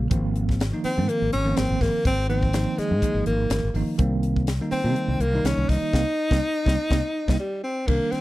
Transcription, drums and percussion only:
0, 0, Header, 1, 2, 480
1, 0, Start_track
1, 0, Tempo, 485044
1, 117, Time_signature, 4, 2, 24, 8
1, 8119, End_track
2, 0, Start_track
2, 0, Title_t, "Drums"
2, 107, Note_on_c, 9, 42, 75
2, 110, Note_on_c, 9, 36, 102
2, 206, Note_off_c, 9, 42, 0
2, 209, Note_off_c, 9, 36, 0
2, 353, Note_on_c, 9, 42, 59
2, 452, Note_off_c, 9, 42, 0
2, 483, Note_on_c, 9, 36, 69
2, 495, Note_on_c, 9, 38, 31
2, 582, Note_off_c, 9, 36, 0
2, 593, Note_off_c, 9, 38, 0
2, 597, Note_on_c, 9, 42, 71
2, 606, Note_on_c, 9, 38, 103
2, 696, Note_off_c, 9, 42, 0
2, 705, Note_off_c, 9, 38, 0
2, 831, Note_on_c, 9, 46, 65
2, 930, Note_off_c, 9, 46, 0
2, 1076, Note_on_c, 9, 42, 77
2, 1175, Note_off_c, 9, 42, 0
2, 1312, Note_on_c, 9, 42, 54
2, 1411, Note_off_c, 9, 42, 0
2, 1550, Note_on_c, 9, 42, 72
2, 1559, Note_on_c, 9, 38, 104
2, 1649, Note_off_c, 9, 42, 0
2, 1658, Note_off_c, 9, 38, 0
2, 1791, Note_on_c, 9, 36, 79
2, 1796, Note_on_c, 9, 46, 73
2, 1804, Note_on_c, 9, 38, 35
2, 1890, Note_off_c, 9, 36, 0
2, 1894, Note_off_c, 9, 46, 0
2, 1903, Note_off_c, 9, 38, 0
2, 2030, Note_on_c, 9, 36, 104
2, 2032, Note_on_c, 9, 42, 73
2, 2129, Note_off_c, 9, 36, 0
2, 2131, Note_off_c, 9, 42, 0
2, 2275, Note_on_c, 9, 42, 53
2, 2374, Note_off_c, 9, 42, 0
2, 2400, Note_on_c, 9, 36, 68
2, 2499, Note_off_c, 9, 36, 0
2, 2507, Note_on_c, 9, 42, 75
2, 2516, Note_on_c, 9, 38, 100
2, 2606, Note_off_c, 9, 42, 0
2, 2615, Note_off_c, 9, 38, 0
2, 2755, Note_on_c, 9, 42, 60
2, 2764, Note_on_c, 9, 38, 31
2, 2854, Note_off_c, 9, 42, 0
2, 2863, Note_off_c, 9, 38, 0
2, 2990, Note_on_c, 9, 36, 70
2, 2994, Note_on_c, 9, 42, 82
2, 3089, Note_off_c, 9, 36, 0
2, 3093, Note_off_c, 9, 42, 0
2, 3227, Note_on_c, 9, 42, 60
2, 3326, Note_off_c, 9, 42, 0
2, 3464, Note_on_c, 9, 42, 75
2, 3473, Note_on_c, 9, 38, 102
2, 3563, Note_off_c, 9, 42, 0
2, 3572, Note_off_c, 9, 38, 0
2, 3708, Note_on_c, 9, 46, 74
2, 3807, Note_off_c, 9, 46, 0
2, 3945, Note_on_c, 9, 42, 85
2, 3949, Note_on_c, 9, 36, 101
2, 4044, Note_off_c, 9, 42, 0
2, 4048, Note_off_c, 9, 36, 0
2, 4187, Note_on_c, 9, 42, 63
2, 4285, Note_off_c, 9, 42, 0
2, 4319, Note_on_c, 9, 36, 68
2, 4418, Note_off_c, 9, 36, 0
2, 4425, Note_on_c, 9, 42, 80
2, 4434, Note_on_c, 9, 38, 99
2, 4524, Note_off_c, 9, 42, 0
2, 4533, Note_off_c, 9, 38, 0
2, 4668, Note_on_c, 9, 46, 64
2, 4767, Note_off_c, 9, 46, 0
2, 4909, Note_on_c, 9, 42, 75
2, 5008, Note_off_c, 9, 42, 0
2, 5150, Note_on_c, 9, 42, 51
2, 5249, Note_off_c, 9, 42, 0
2, 5392, Note_on_c, 9, 42, 73
2, 5401, Note_on_c, 9, 38, 100
2, 5491, Note_off_c, 9, 42, 0
2, 5500, Note_off_c, 9, 38, 0
2, 5631, Note_on_c, 9, 36, 82
2, 5634, Note_on_c, 9, 46, 77
2, 5643, Note_on_c, 9, 38, 33
2, 5730, Note_off_c, 9, 36, 0
2, 5733, Note_off_c, 9, 46, 0
2, 5742, Note_off_c, 9, 38, 0
2, 5872, Note_on_c, 9, 36, 85
2, 5883, Note_on_c, 9, 38, 90
2, 5971, Note_off_c, 9, 36, 0
2, 5982, Note_off_c, 9, 38, 0
2, 6245, Note_on_c, 9, 36, 84
2, 6255, Note_on_c, 9, 38, 82
2, 6344, Note_off_c, 9, 36, 0
2, 6354, Note_off_c, 9, 38, 0
2, 6595, Note_on_c, 9, 36, 87
2, 6608, Note_on_c, 9, 38, 83
2, 6694, Note_off_c, 9, 36, 0
2, 6707, Note_off_c, 9, 38, 0
2, 6834, Note_on_c, 9, 36, 88
2, 6843, Note_on_c, 9, 38, 91
2, 6933, Note_off_c, 9, 36, 0
2, 6942, Note_off_c, 9, 38, 0
2, 7207, Note_on_c, 9, 36, 87
2, 7217, Note_on_c, 9, 38, 83
2, 7306, Note_off_c, 9, 36, 0
2, 7316, Note_off_c, 9, 38, 0
2, 7798, Note_on_c, 9, 36, 95
2, 7798, Note_on_c, 9, 49, 78
2, 7897, Note_off_c, 9, 36, 0
2, 7897, Note_off_c, 9, 49, 0
2, 8040, Note_on_c, 9, 42, 57
2, 8049, Note_on_c, 9, 38, 28
2, 8119, Note_off_c, 9, 38, 0
2, 8119, Note_off_c, 9, 42, 0
2, 8119, End_track
0, 0, End_of_file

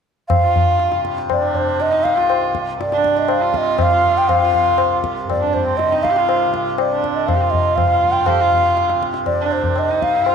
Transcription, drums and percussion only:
0, 0, Header, 1, 2, 480
1, 0, Start_track
1, 0, Tempo, 497925
1, 290, Time_signature, 4, 2, 24, 8
1, 9970, End_track
2, 0, Start_track
2, 0, Title_t, "Tabla"
2, 288, Note_on_c, 9, 60, 82
2, 288, Note_on_c, 9, 64, 73
2, 385, Note_off_c, 9, 60, 0
2, 385, Note_off_c, 9, 64, 0
2, 538, Note_on_c, 9, 64, 68
2, 635, Note_off_c, 9, 64, 0
2, 766, Note_on_c, 9, 62, 68
2, 862, Note_off_c, 9, 62, 0
2, 885, Note_on_c, 9, 62, 55
2, 981, Note_off_c, 9, 62, 0
2, 1010, Note_on_c, 9, 37, 47
2, 1106, Note_off_c, 9, 37, 0
2, 1140, Note_on_c, 9, 62, 57
2, 1237, Note_off_c, 9, 62, 0
2, 1250, Note_on_c, 9, 60, 66
2, 1250, Note_on_c, 9, 64, 59
2, 1346, Note_off_c, 9, 60, 0
2, 1346, Note_off_c, 9, 64, 0
2, 1488, Note_on_c, 9, 64, 48
2, 1585, Note_off_c, 9, 64, 0
2, 1733, Note_on_c, 9, 62, 65
2, 1829, Note_off_c, 9, 62, 0
2, 1855, Note_on_c, 9, 62, 50
2, 1951, Note_off_c, 9, 62, 0
2, 1979, Note_on_c, 9, 37, 48
2, 2075, Note_off_c, 9, 37, 0
2, 2102, Note_on_c, 9, 62, 57
2, 2198, Note_off_c, 9, 62, 0
2, 2214, Note_on_c, 9, 60, 65
2, 2310, Note_off_c, 9, 60, 0
2, 2456, Note_on_c, 9, 37, 54
2, 2552, Note_off_c, 9, 37, 0
2, 2706, Note_on_c, 9, 62, 70
2, 2802, Note_off_c, 9, 62, 0
2, 2817, Note_on_c, 9, 62, 57
2, 2914, Note_off_c, 9, 62, 0
2, 2933, Note_on_c, 9, 37, 47
2, 3030, Note_off_c, 9, 37, 0
2, 3052, Note_on_c, 9, 62, 56
2, 3149, Note_off_c, 9, 62, 0
2, 3166, Note_on_c, 9, 60, 63
2, 3263, Note_off_c, 9, 60, 0
2, 3412, Note_on_c, 9, 37, 54
2, 3509, Note_off_c, 9, 37, 0
2, 3648, Note_on_c, 9, 60, 62
2, 3648, Note_on_c, 9, 64, 56
2, 3745, Note_off_c, 9, 60, 0
2, 3745, Note_off_c, 9, 64, 0
2, 3898, Note_on_c, 9, 64, 44
2, 3994, Note_off_c, 9, 64, 0
2, 4137, Note_on_c, 9, 60, 82
2, 4137, Note_on_c, 9, 64, 71
2, 4234, Note_off_c, 9, 60, 0
2, 4234, Note_off_c, 9, 64, 0
2, 4379, Note_on_c, 9, 64, 62
2, 4475, Note_off_c, 9, 64, 0
2, 4608, Note_on_c, 9, 60, 65
2, 4705, Note_off_c, 9, 60, 0
2, 4857, Note_on_c, 9, 37, 55
2, 4953, Note_off_c, 9, 37, 0
2, 5106, Note_on_c, 9, 60, 71
2, 5106, Note_on_c, 9, 64, 57
2, 5202, Note_off_c, 9, 60, 0
2, 5202, Note_off_c, 9, 64, 0
2, 5346, Note_on_c, 9, 64, 51
2, 5442, Note_off_c, 9, 64, 0
2, 5583, Note_on_c, 9, 62, 66
2, 5680, Note_off_c, 9, 62, 0
2, 5709, Note_on_c, 9, 62, 50
2, 5806, Note_off_c, 9, 62, 0
2, 5829, Note_on_c, 9, 37, 45
2, 5925, Note_off_c, 9, 37, 0
2, 5940, Note_on_c, 9, 62, 56
2, 6036, Note_off_c, 9, 62, 0
2, 6061, Note_on_c, 9, 60, 62
2, 6157, Note_off_c, 9, 60, 0
2, 6302, Note_on_c, 9, 37, 52
2, 6398, Note_off_c, 9, 37, 0
2, 6539, Note_on_c, 9, 60, 70
2, 6636, Note_off_c, 9, 60, 0
2, 6786, Note_on_c, 9, 37, 50
2, 6883, Note_off_c, 9, 37, 0
2, 7023, Note_on_c, 9, 60, 66
2, 7023, Note_on_c, 9, 64, 55
2, 7120, Note_off_c, 9, 60, 0
2, 7120, Note_off_c, 9, 64, 0
2, 7264, Note_on_c, 9, 64, 45
2, 7361, Note_off_c, 9, 64, 0
2, 7498, Note_on_c, 9, 60, 63
2, 7498, Note_on_c, 9, 64, 58
2, 7594, Note_off_c, 9, 60, 0
2, 7594, Note_off_c, 9, 64, 0
2, 7739, Note_on_c, 9, 64, 46
2, 7836, Note_off_c, 9, 64, 0
2, 7966, Note_on_c, 9, 60, 84
2, 7966, Note_on_c, 9, 64, 80
2, 8062, Note_off_c, 9, 60, 0
2, 8062, Note_off_c, 9, 64, 0
2, 8215, Note_on_c, 9, 64, 62
2, 8312, Note_off_c, 9, 64, 0
2, 8455, Note_on_c, 9, 62, 71
2, 8552, Note_off_c, 9, 62, 0
2, 8576, Note_on_c, 9, 62, 62
2, 8673, Note_off_c, 9, 62, 0
2, 8700, Note_on_c, 9, 37, 50
2, 8796, Note_off_c, 9, 37, 0
2, 8810, Note_on_c, 9, 62, 58
2, 8907, Note_off_c, 9, 62, 0
2, 8928, Note_on_c, 9, 60, 66
2, 8928, Note_on_c, 9, 64, 60
2, 9025, Note_off_c, 9, 60, 0
2, 9025, Note_off_c, 9, 64, 0
2, 9166, Note_on_c, 9, 62, 49
2, 9262, Note_off_c, 9, 62, 0
2, 9289, Note_on_c, 9, 64, 46
2, 9386, Note_off_c, 9, 64, 0
2, 9406, Note_on_c, 9, 60, 56
2, 9503, Note_off_c, 9, 60, 0
2, 9662, Note_on_c, 9, 37, 52
2, 9759, Note_off_c, 9, 37, 0
2, 9893, Note_on_c, 9, 60, 61
2, 9970, Note_off_c, 9, 60, 0
2, 9970, End_track
0, 0, End_of_file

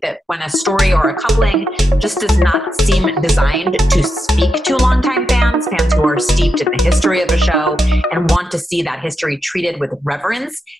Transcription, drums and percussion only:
0, 0, Header, 1, 2, 480
1, 0, Start_track
1, 0, Tempo, 500000
1, 519, Time_signature, 4, 2, 24, 8
1, 8027, End_track
2, 0, Start_track
2, 0, Title_t, "Drums"
2, 760, Note_on_c, 9, 46, 97
2, 856, Note_off_c, 9, 46, 0
2, 1239, Note_on_c, 9, 46, 97
2, 1335, Note_off_c, 9, 46, 0
2, 1719, Note_on_c, 9, 46, 90
2, 1815, Note_off_c, 9, 46, 0
2, 2199, Note_on_c, 9, 46, 96
2, 2295, Note_off_c, 9, 46, 0
2, 2679, Note_on_c, 9, 46, 100
2, 2775, Note_off_c, 9, 46, 0
2, 2800, Note_on_c, 9, 46, 59
2, 2896, Note_off_c, 9, 46, 0
2, 3159, Note_on_c, 9, 46, 101
2, 3255, Note_off_c, 9, 46, 0
2, 3639, Note_on_c, 9, 46, 97
2, 3735, Note_off_c, 9, 46, 0
2, 4119, Note_on_c, 9, 46, 104
2, 4215, Note_off_c, 9, 46, 0
2, 4599, Note_on_c, 9, 46, 104
2, 4695, Note_off_c, 9, 46, 0
2, 5079, Note_on_c, 9, 46, 100
2, 5175, Note_off_c, 9, 46, 0
2, 5559, Note_on_c, 9, 46, 92
2, 5655, Note_off_c, 9, 46, 0
2, 6039, Note_on_c, 9, 46, 105
2, 6135, Note_off_c, 9, 46, 0
2, 6519, Note_on_c, 9, 46, 103
2, 6615, Note_off_c, 9, 46, 0
2, 6641, Note_on_c, 9, 46, 55
2, 6737, Note_off_c, 9, 46, 0
2, 6998, Note_on_c, 9, 46, 102
2, 7094, Note_off_c, 9, 46, 0
2, 7479, Note_on_c, 9, 46, 91
2, 7575, Note_off_c, 9, 46, 0
2, 7959, Note_on_c, 9, 46, 100
2, 8027, Note_off_c, 9, 46, 0
2, 8027, End_track
0, 0, End_of_file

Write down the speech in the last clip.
That when a story or a coupling just does not seem designed to speak to longtime fans, fans who are steeped in the history of a show and want to see that history treated with reverence,